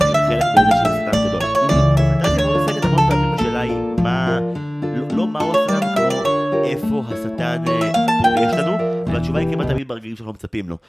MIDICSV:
0, 0, Header, 1, 4, 480
1, 0, Start_track
1, 0, Time_signature, 2, 2, 24, 8
1, 0, Tempo, 566038
1, 8295, End_track
2, 0, Start_track
2, 0, Title_t, "Bouzouki"
2, 0, Program_c, 0, 25
2, 6, Note_on_c, 0, 74, 94
2, 118, Note_off_c, 0, 74, 0
2, 121, Note_on_c, 0, 76, 91
2, 345, Note_off_c, 0, 76, 0
2, 348, Note_on_c, 0, 77, 91
2, 466, Note_off_c, 0, 77, 0
2, 480, Note_on_c, 0, 79, 93
2, 593, Note_off_c, 0, 79, 0
2, 603, Note_on_c, 0, 77, 96
2, 715, Note_off_c, 0, 77, 0
2, 719, Note_on_c, 0, 76, 96
2, 946, Note_off_c, 0, 76, 0
2, 959, Note_on_c, 0, 74, 100
2, 1186, Note_off_c, 0, 74, 0
2, 1191, Note_on_c, 0, 73, 85
2, 1303, Note_off_c, 0, 73, 0
2, 1313, Note_on_c, 0, 73, 85
2, 1429, Note_off_c, 0, 73, 0
2, 1433, Note_on_c, 0, 74, 90
2, 1664, Note_off_c, 0, 74, 0
2, 1671, Note_on_c, 0, 76, 87
2, 1897, Note_off_c, 0, 76, 0
2, 1900, Note_on_c, 0, 74, 97
2, 2019, Note_off_c, 0, 74, 0
2, 2022, Note_on_c, 0, 73, 84
2, 2260, Note_off_c, 0, 73, 0
2, 2271, Note_on_c, 0, 74, 87
2, 2395, Note_on_c, 0, 70, 80
2, 2405, Note_off_c, 0, 74, 0
2, 2515, Note_off_c, 0, 70, 0
2, 2524, Note_on_c, 0, 69, 83
2, 2631, Note_off_c, 0, 69, 0
2, 2634, Note_on_c, 0, 70, 83
2, 2866, Note_off_c, 0, 70, 0
2, 2869, Note_on_c, 0, 69, 74
2, 3328, Note_off_c, 0, 69, 0
2, 4580, Note_on_c, 0, 69, 75
2, 4689, Note_off_c, 0, 69, 0
2, 4697, Note_on_c, 0, 73, 82
2, 4808, Note_off_c, 0, 73, 0
2, 4821, Note_on_c, 0, 74, 90
2, 4930, Note_off_c, 0, 74, 0
2, 4935, Note_on_c, 0, 77, 86
2, 5046, Note_off_c, 0, 77, 0
2, 5057, Note_on_c, 0, 76, 86
2, 5167, Note_off_c, 0, 76, 0
2, 5176, Note_on_c, 0, 74, 90
2, 5287, Note_off_c, 0, 74, 0
2, 5300, Note_on_c, 0, 73, 74
2, 5631, Note_off_c, 0, 73, 0
2, 6499, Note_on_c, 0, 73, 71
2, 6606, Note_off_c, 0, 73, 0
2, 6625, Note_on_c, 0, 76, 80
2, 6731, Note_off_c, 0, 76, 0
2, 6734, Note_on_c, 0, 77, 92
2, 6847, Note_off_c, 0, 77, 0
2, 6851, Note_on_c, 0, 81, 90
2, 6961, Note_off_c, 0, 81, 0
2, 6988, Note_on_c, 0, 79, 83
2, 7090, Note_off_c, 0, 79, 0
2, 7096, Note_on_c, 0, 77, 83
2, 7203, Note_off_c, 0, 77, 0
2, 7230, Note_on_c, 0, 76, 68
2, 7552, Note_off_c, 0, 76, 0
2, 8295, End_track
3, 0, Start_track
3, 0, Title_t, "Nylon-string guitar"
3, 0, Program_c, 1, 24
3, 0, Note_on_c, 1, 50, 70
3, 232, Note_on_c, 1, 62, 49
3, 235, Note_on_c, 1, 65, 46
3, 239, Note_on_c, 1, 69, 55
3, 468, Note_off_c, 1, 50, 0
3, 480, Note_on_c, 1, 57, 71
3, 622, Note_off_c, 1, 62, 0
3, 624, Note_off_c, 1, 65, 0
3, 626, Note_off_c, 1, 69, 0
3, 714, Note_on_c, 1, 62, 48
3, 720, Note_on_c, 1, 65, 43
3, 722, Note_on_c, 1, 69, 55
3, 912, Note_off_c, 1, 62, 0
3, 913, Note_off_c, 1, 65, 0
3, 916, Note_off_c, 1, 69, 0
3, 942, Note_off_c, 1, 57, 0
3, 953, Note_on_c, 1, 57, 72
3, 1202, Note_on_c, 1, 64, 49
3, 1207, Note_on_c, 1, 69, 45
3, 1214, Note_on_c, 1, 76, 54
3, 1427, Note_off_c, 1, 57, 0
3, 1442, Note_on_c, 1, 52, 71
3, 1590, Note_off_c, 1, 64, 0
3, 1593, Note_off_c, 1, 69, 0
3, 1597, Note_off_c, 1, 76, 0
3, 1680, Note_on_c, 1, 64, 49
3, 1684, Note_on_c, 1, 69, 48
3, 1688, Note_on_c, 1, 73, 55
3, 1877, Note_off_c, 1, 64, 0
3, 1880, Note_off_c, 1, 69, 0
3, 1881, Note_off_c, 1, 73, 0
3, 1912, Note_off_c, 1, 52, 0
3, 1920, Note_on_c, 1, 50, 76
3, 2153, Note_on_c, 1, 62, 51
3, 2158, Note_on_c, 1, 65, 47
3, 2161, Note_on_c, 1, 69, 55
3, 2392, Note_off_c, 1, 50, 0
3, 2401, Note_on_c, 1, 53, 69
3, 2546, Note_off_c, 1, 62, 0
3, 2548, Note_off_c, 1, 65, 0
3, 2548, Note_off_c, 1, 69, 0
3, 2631, Note_on_c, 1, 62, 53
3, 2637, Note_on_c, 1, 65, 46
3, 2832, Note_off_c, 1, 62, 0
3, 2836, Note_off_c, 1, 65, 0
3, 2874, Note_off_c, 1, 53, 0
3, 2877, Note_on_c, 1, 58, 66
3, 3127, Note_on_c, 1, 65, 50
3, 3134, Note_on_c, 1, 74, 54
3, 3351, Note_off_c, 1, 58, 0
3, 3372, Note_on_c, 1, 53, 68
3, 3515, Note_off_c, 1, 65, 0
3, 3519, Note_off_c, 1, 74, 0
3, 3616, Note_on_c, 1, 65, 50
3, 3620, Note_on_c, 1, 70, 42
3, 3620, Note_on_c, 1, 74, 53
3, 3808, Note_off_c, 1, 65, 0
3, 3808, Note_off_c, 1, 74, 0
3, 3810, Note_off_c, 1, 70, 0
3, 3839, Note_off_c, 1, 53, 0
3, 3859, Note_on_c, 1, 50, 66
3, 4086, Note_on_c, 1, 62, 51
3, 4090, Note_on_c, 1, 65, 43
3, 4096, Note_on_c, 1, 69, 53
3, 4323, Note_off_c, 1, 50, 0
3, 4343, Note_on_c, 1, 57, 66
3, 4474, Note_off_c, 1, 62, 0
3, 4475, Note_off_c, 1, 65, 0
3, 4480, Note_off_c, 1, 69, 0
3, 4576, Note_on_c, 1, 62, 43
3, 4577, Note_on_c, 1, 65, 45
3, 4585, Note_on_c, 1, 69, 55
3, 4767, Note_off_c, 1, 65, 0
3, 4768, Note_off_c, 1, 62, 0
3, 4773, Note_off_c, 1, 69, 0
3, 4805, Note_off_c, 1, 57, 0
3, 4817, Note_on_c, 1, 55, 67
3, 5060, Note_on_c, 1, 65, 52
3, 5063, Note_on_c, 1, 67, 45
3, 5068, Note_on_c, 1, 70, 54
3, 5281, Note_off_c, 1, 55, 0
3, 5292, Note_on_c, 1, 50, 68
3, 5441, Note_off_c, 1, 65, 0
3, 5444, Note_off_c, 1, 67, 0
3, 5446, Note_off_c, 1, 70, 0
3, 5527, Note_on_c, 1, 65, 48
3, 5531, Note_on_c, 1, 67, 43
3, 5536, Note_on_c, 1, 70, 54
3, 5722, Note_off_c, 1, 65, 0
3, 5723, Note_off_c, 1, 67, 0
3, 5727, Note_off_c, 1, 70, 0
3, 5758, Note_off_c, 1, 50, 0
3, 5788, Note_on_c, 1, 57, 65
3, 6023, Note_on_c, 1, 64, 49
3, 6029, Note_on_c, 1, 69, 45
3, 6033, Note_on_c, 1, 73, 55
3, 6245, Note_off_c, 1, 57, 0
3, 6258, Note_on_c, 1, 52, 68
3, 6401, Note_off_c, 1, 64, 0
3, 6406, Note_off_c, 1, 69, 0
3, 6406, Note_off_c, 1, 73, 0
3, 6497, Note_on_c, 1, 64, 47
3, 6503, Note_on_c, 1, 69, 44
3, 6507, Note_on_c, 1, 73, 50
3, 6686, Note_off_c, 1, 64, 0
3, 6690, Note_off_c, 1, 69, 0
3, 6691, Note_off_c, 1, 73, 0
3, 6719, Note_off_c, 1, 52, 0
3, 6748, Note_on_c, 1, 58, 65
3, 6984, Note_on_c, 1, 65, 45
3, 6987, Note_on_c, 1, 70, 44
3, 6989, Note_on_c, 1, 74, 52
3, 7202, Note_off_c, 1, 58, 0
3, 7219, Note_on_c, 1, 53, 66
3, 7360, Note_off_c, 1, 65, 0
3, 7361, Note_off_c, 1, 70, 0
3, 7362, Note_off_c, 1, 74, 0
3, 7451, Note_on_c, 1, 65, 42
3, 7456, Note_on_c, 1, 70, 43
3, 7458, Note_on_c, 1, 74, 48
3, 7640, Note_off_c, 1, 65, 0
3, 7643, Note_off_c, 1, 70, 0
3, 7643, Note_off_c, 1, 74, 0
3, 7677, Note_off_c, 1, 53, 0
3, 7699, Note_on_c, 1, 52, 66
3, 7931, Note_on_c, 1, 64, 46
3, 7935, Note_on_c, 1, 67, 45
3, 7939, Note_on_c, 1, 71, 54
3, 8155, Note_off_c, 1, 52, 0
3, 8163, Note_on_c, 1, 47, 65
3, 8295, Note_off_c, 1, 47, 0
3, 8295, Note_off_c, 1, 64, 0
3, 8295, Note_off_c, 1, 67, 0
3, 8295, Note_off_c, 1, 71, 0
3, 8295, End_track
4, 0, Start_track
4, 0, Title_t, "Upright bass"
4, 0, Program_c, 2, 32
4, 1, Note_on_c, 2, 38, 97
4, 338, Note_off_c, 2, 38, 0
4, 478, Note_on_c, 2, 34, 102
4, 818, Note_off_c, 2, 34, 0
4, 954, Note_on_c, 2, 33, 91
4, 1296, Note_off_c, 2, 33, 0
4, 1453, Note_on_c, 2, 37, 104
4, 1789, Note_off_c, 2, 37, 0
4, 1927, Note_on_c, 2, 38, 94
4, 2266, Note_off_c, 2, 38, 0
4, 2407, Note_on_c, 2, 37, 98
4, 2746, Note_off_c, 2, 37, 0
4, 2893, Note_on_c, 2, 34, 97
4, 3230, Note_off_c, 2, 34, 0
4, 3372, Note_on_c, 2, 33, 100
4, 3710, Note_off_c, 2, 33, 0
4, 7688, Note_on_c, 2, 28, 98
4, 8021, Note_off_c, 2, 28, 0
4, 8168, Note_on_c, 2, 37, 82
4, 8295, Note_off_c, 2, 37, 0
4, 8295, End_track
0, 0, End_of_file